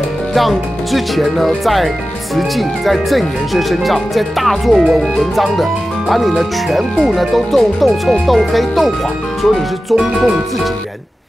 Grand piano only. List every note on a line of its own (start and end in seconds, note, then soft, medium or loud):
0.00 0.13 D3 loud
0.00 0.13 D4 loud
0.00 0.13 D5 medium
0.18 0.31 F#3 medium
0.18 0.31 F#4 medium
0.18 0.31 A#4 medium
0.34 0.46 D3 medium
0.34 0.46 D4 medium
0.34 0.46 D5 medium
0.48 0.73 F3 medium
0.48 0.73 F4 medium
0.48 0.73 G#4 medium
0.78 1.03 F3 medium
0.78 1.03 F4 medium
0.78 1.03 G#4 medium
1.08 1.21 D#3 loud
1.08 1.21 D#4 loud
1.08 1.22 D#5 medium
1.23 1.36 D#3 medium
1.23 1.36 D#4 medium
1.23 1.36 D#5 medium
1.38 1.63 G3 medium
1.38 1.64 G4 medium
1.38 1.64 A#4 medium
1.68 1.93 D#3 medium
1.68 1.94 D#4 medium
1.68 1.94 D#5 medium
1.99 2.24 G3 medium
1.99 2.24 G4 medium
1.99 2.24 A#4 medium
2.30 2.54 C#3 medium
2.30 2.55 C#4 medium
2.30 2.55 C#5 medium
2.60 2.84 F3 medium
2.60 2.85 F4 medium
2.60 2.85 G#4 medium
2.90 3.14 G3 medium
2.90 3.15 G4 medium
2.90 3.15 A#4 medium
3.20 3.45 D#3 medium
3.20 3.45 D#4 medium
3.20 3.45 D#5 medium
3.51 3.63 G3 medium
3.51 3.63 G4 medium
3.51 3.63 G#4 medium
3.65 3.78 D#3 medium
3.65 3.78 D#4 medium
3.65 3.78 D#5 medium
3.81 4.05 G#3 medium
3.81 4.06 G4 medium
3.81 4.06 G#4 medium
4.10 4.35 D#3 medium
4.10 4.35 D#4 medium
4.10 4.35 D#5 medium
4.41 4.65 G#3 medium
4.41 4.66 G4 medium
4.41 4.66 G#4 medium
4.71 4.96 E3 loud
4.71 4.96 E4 medium
4.71 4.96 E5 medium
5.01 5.26 G3 medium
5.01 5.26 G4 medium
5.01 5.26 A#4 medium
5.31 5.56 G3 medium
5.31 5.56 G4 medium
5.31 5.56 A#4 medium
5.61 5.86 E3 medium
5.61 5.86 E4 medium
5.61 5.86 E5 medium
5.90 6.03 G#3 medium
5.90 6.03 G#4 medium
5.90 6.04 C5 medium
6.05 6.18 F3 medium
6.05 6.19 F4 medium
6.05 6.19 F5 medium
6.21 6.46 G#3 medium
6.21 6.46 G#4 medium
6.21 6.46 C5 medium
6.51 6.76 F3 loud
6.51 6.76 F4 medium
6.51 6.77 F5 medium
6.82 7.07 G#3 medium
6.82 7.07 G#4 medium
6.82 7.07 C5 medium
7.12 7.37 F3 loud
7.12 7.37 F4 medium
7.12 7.37 F5 medium
7.43 7.67 G#3 medium
7.43 7.68 G#4 medium
7.43 7.67 A#4 medium
7.73 7.97 G#3 medium
7.73 7.98 G#4 medium
7.73 7.98 A#4 medium
8.02 8.27 F3 medium
8.02 8.28 F4 medium
8.02 8.28 F5 medium
8.33 8.46 G3 medium
8.33 8.46 G4 medium
8.33 8.46 A#4 medium
8.48 8.60 D#3 medium
8.48 8.60 D#4 medium
8.48 8.61 D#5 medium
8.63 8.88 G3 medium
8.63 8.88 G4 medium
8.63 8.88 A#4 medium
8.93 9.17 D#3 medium
8.93 9.18 D#4 medium
8.93 9.18 D#5 medium
9.23 9.48 G3 medium
9.23 9.48 G4 medium
9.23 9.48 A#4 medium
9.53 9.65 F#3 loud
9.53 9.65 F#4 medium
9.53 9.66 F#5 loud
9.98 10.08 E4 loud
9.98 10.08 F#4 loud
9.98 10.08 A#4 loud
10.13 10.23 E4 loud
10.13 10.23 F#4 loud
10.13 10.23 A#4 loud
10.28 10.38 E4 loud
10.28 10.38 F#4 loud
10.28 10.38 A#4 loud
10.59 10.68 E4 loud
10.59 10.68 F#4 loud
10.59 10.69 A#4 loud